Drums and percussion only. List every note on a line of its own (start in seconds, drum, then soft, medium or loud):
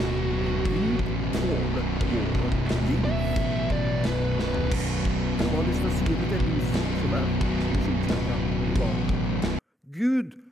0.00 snare loud
0.65 kick loud
0.65 crash medium
0.99 kick medium
1.33 snare loud
1.33 crash medium
2.01 kick loud
2.01 crash medium
2.35 kick medium
2.52 kick medium
2.69 snare loud
2.69 crash medium
3.36 kick loud
3.36 crash medium
3.70 kick medium
4.04 snare loud
4.04 crash medium
4.39 snare medium
4.54 floor tom loud
4.72 kick loud
4.72 crash loud
4.72 crash medium
5.05 kick medium
5.39 snare loud
5.39 crash medium
6.06 kick loud
6.06 crash medium
6.40 kick medium
6.74 snare loud
6.74 crash medium
7.41 kick loud
7.41 crash medium
7.60 snare soft
7.75 kick medium
8.08 snare loud
8.08 crash medium
8.76 kick loud
8.76 crash medium
9.09 kick medium
9.42 snare loud
9.42 crash medium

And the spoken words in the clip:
Og Gud tåler våre liv. Og Jeg har bare lyst til å si det til du som er i Misjonskirka i dag. Gud